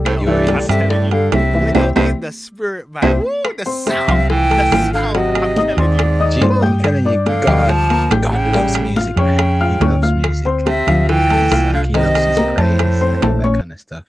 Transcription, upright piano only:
\new Staff \with { instrumentName = "Upright piano" } { \time 4/4 \key c \major \tempo 4 = 141 <g g' a'>8 <e e' e''>8 <g g' a'>8 <g g' a'>4 <g g' a'>4 <e e' e''>8 | <c' e' g'>8 <c' e' g'>8 r2 <c' e' g'>8 r8 | \key f \major r8 <c' c'' c'''>4 <f f' f''>4 <a a' a''>8 <f' f'' f'''>4 | <ges ges' ges''>4 <ees' ees'' ees'''>8 <c' c'' c'''>4 <ees' ees'' ees'''>8 <c' c'' c'''>8 <g' g'' g'''>8~ |
<g' g'' g'''>8 <d' d'' d'''>4 <g g' g''>4 <bes bes' bes''>8 <g' g'' g'''>4 | <g g' g''>4 <eis' eis'' eis'''>8 <cis' cis'' cis'''>4 <eis' eis'' eis'''>8 <cis' cis'' cis'''>8 <eis' eis'' eis'''>8~ | <eis' eis'' eis'''>8 <c' c'' c'''>4 <f f' f''>4 <a a' a''>8 <f' f'' f'''>4 | <ees ees' ees''>4 <bes bes' bes''>8 <a a' a''>4 <c' c'' c'''>8 <a a' a''>8 <des' des'' des'''>8 | }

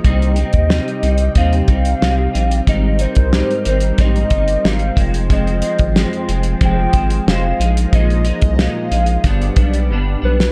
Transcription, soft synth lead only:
\new Staff \with { instrumentName = "Soft synth lead" } { \time 4/4 \key c \minor \tempo 4 = 91 ees''2 f''2 | ees''8 c''4 c''8 ees''4 f''8. r16 | ees''4. r8 g''4 f''4 | ees''4 f''2 r8 b'8 | }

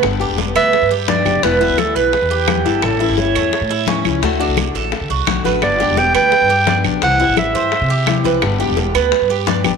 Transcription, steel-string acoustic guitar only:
\new Staff \with { instrumentName = "Steel-string acoustic guitar" } { \time 4/4 \key g \major \tempo 4 = 172 <d g b d' g'>8 <g b d' g'>8 <g b d' g'>4 r4 <g b d' g'>8 <g b d' g'>8 | <b, e g b e'>8 <e g b e'>8 <e g b e'>4 r4 <e g b e'>8 <e g b e'>8 | <e g cis' e'>8 <g cis' e'>8 <e g cis' e'>4 r4 <e g cis' e'>8 <g cis' e'>8 | <d a d' fis'>8 <a d' fis'>8 <d a d' fis'>4 r4 <d a d' fis'>8 <a d' fis'>8 |
<d g b d' g'>8 <g b d' g'>8 <g b d' g'>4 r4 <g b d' g'>8 <g b d' g'>8 | <c e g c' e'>8 <e g c' e'>8 <e g c' e'>4 r4 <e g c' e'>8 <e g c' e'>8 | <d g b d' g'>8 <g b d' g'>8 <g b d' g'>4 r4 <g b d' g'>8 <g b d' g'>8 | }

